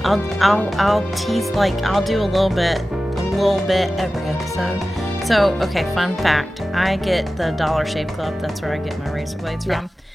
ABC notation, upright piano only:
X:1
M:4/4
L:1/8
Q:"Swing" 1/4=147
K:Fmix
V:1 name="Upright piano"
[G,EFc] z [G,EFc] z [G,EFc] z [G,EFG] z | [_A,DFB] z [A,DFc] z [A,DFB] z [A,DFB] z | [G,EFd] z [G,EFG] z [B,E_Gc] z [B,EGc] z | [B,DFd] z [B,DFc] z [A,EGd] z [A,EGe] z |
[A,EGd] z [A,EGA] z [A,EGf] z [A,EGd] z | [A,EGd] z [A,EGA] z [A,EGd] z [ad'] [gc'] |]
V:2 name="Upright piano" clef=bass
E,3 z4 z | B,,3 z4 z | E,3 z E,3 z | z8 |
z8 | z8 |]